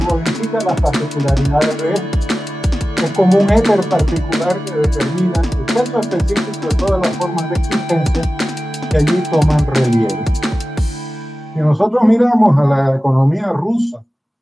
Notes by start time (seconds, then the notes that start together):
Already playing: D3 A3 E4 D5
0.01 snare
0.10 kick, closed hi-hat
0.26 snare, closed hi-hat, shaker
0.35 snare, shaker
0.43 closed hi-hat, shaker
0.60 closed hi-hat, shaker
0.69 snare
0.77 kick, closed hi-hat
0.86 shaker
0.94 snare, closed hi-hat, shaker
1.11 closed hi-hat, shaker
1.20 snare
1.28 kick, closed hi-hat, shaker
1.37 snare
1.45 kick, closed hi-hat
1.62 snare, closed hi-hat, shaker
1.71 snare, shaker
1.79 closed hi-hat, shaker
1.96 closed hi-hat, shaker
2.13 kick, closed hi-hat
2.22 shaker
2.30 snare, closed hi-hat, shaker
2.47 closed hi-hat, shaker
2.64 kick, closed hi-hat, shaker
2.72 snare
2.81 kick, closed hi-hat
2.98 snare, closed hi-hat, shaker
3.06 snare, shaker
3.15 closed hi-hat, shaker
3.32 closed hi-hat, shaker
3.40 snare
3.48 kick, closed hi-hat
3.57 shaker
3.65 snare, closed hi-hat, shaker
3.82 closed hi-hat, shaker
3.91 snare
3.99 kick, closed hi-hat, shaker
4.08 snare
4.16 kick, closed hi-hat
4.33 snare, closed hi-hat, shaker
4.42 snare, shaker
4.50 closed hi-hat, shaker
4.67 closed hi-hat, shaker
4.84 kick, closed hi-hat, shaker
4.93 shaker
5.01 snare, closed hi-hat, shaker
5.18 closed hi-hat, shaker
5.35 G5, kick, closed hi-hat, shaker
5.43 snare
5.52 kick, closed hi-hat
5.69 snare, closed hi-hat, shaker
5.77 snare, shaker
5.86 closed hi-hat, shaker
6.03 closed hi-hat, shaker
6.11 snare
6.20 kick, closed hi-hat
6.28 shaker
6.37 snare, closed hi-hat, shaker
6.54 closed hi-hat, shaker
6.62 snare
6.71 kick, closed hi-hat, shaker
6.79 snare
6.87 kick, closed hi-hat
7.04 snare, closed hi-hat, shaker
7.13 snare, shaker
7.21 closed hi-hat, shaker
7.38 closed hi-hat, shaker
7.55 kick, closed hi-hat
7.64 shaker
7.72 snare, closed hi-hat, shaker
7.89 closed hi-hat, shaker
8.06 kick, closed hi-hat, shaker
8.15 snare
8.23 kick, closed hi-hat
8.40 snare, closed hi-hat, shaker
8.49 snare, shaker
8.57 closed hi-hat, shaker
8.74 closed hi-hat, shaker
8.82 snare
8.91 kick, closed hi-hat
8.99 shaker
9.08 snare, closed hi-hat, shaker
9.25 closed hi-hat, shaker
9.33 snare
9.42 kick, closed hi-hat, shaker
9.50 snare
9.59 kick, closed hi-hat, shaker
9.76 snare, closed hi-hat, shaker
9.84 snare, shaker
9.93 closed hi-hat, shaker
10.10 closed hi-hat, shaker
10.27 kick, closed hi-hat, shaker
10.35 shaker
10.44 snare, closed hi-hat, shaker
10.52 kick
10.60 closed hi-hat, shaker
10.77 kick, crash